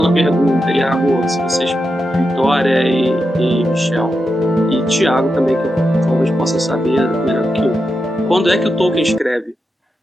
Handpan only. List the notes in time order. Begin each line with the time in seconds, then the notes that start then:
Already playing: D5 F5
0.03 F3 F4
0.33 G5
0.48 G5
0.62 G5
0.78 G5
0.92 C4 G5
1.08 F4
1.23 G5
1.39 F5
1.53 C5
1.70 G5
1.84 F5
1.99 F5
2.14 F3 G5
2.30 G5
2.43 A3
2.61 C5
2.76 D5
2.92 C5
3.06 C5
3.21 B4
3.35 E3 D5
3.51 A3
3.65 C5
3.97 E4
4.12 B4
4.27 A4
4.42 A4
4.57 A3
4.73 D5
4.87 A3
5.03 C5
5.17 D5
5.34 C5
5.48 C5
5.65 B4
5.77 E3 D5
5.94 A3
6.08 C5
6.25 A4
6.40 E4
6.56 B4
6.70 A4
6.85 A4
6.97 A3 F5
7.14 D5
7.27 A3 E5
7.44 C5
7.58 A3 F5
7.74 A3 A4
7.88 A4
8.04 D5
8.18 A3
8.49 C5
8.79 C5
8.94 E4
9.08 A3